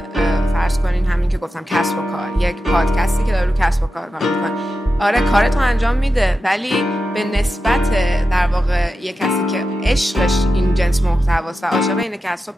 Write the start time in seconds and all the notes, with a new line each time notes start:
Already playing: G3 D4 D#4 F4 A#4
0.15 D#1 G3 D4 D#4 F4 A#4
1.71 G3 D4 D#4 F4 A#4
2.36 D#1
2.65 D#1 G3 D4 D#4 F4 A#4
4.21 G3 D4 D#4 F4 A#4
4.86 D#1
5.15 D#1 G3 D4 D#4 F4 A#4
6.71 G3 D4 D#4 F4 A#4
7.35 D#1
7.65 D#1 G3 D4 D#4 F4 A#4
9.21 G3 C4 D#4 F4 A4
9.85 F1
10.15 F1 G3 C4 D#4 F4 A4
11.72 G3 C4 D#4 F4 A4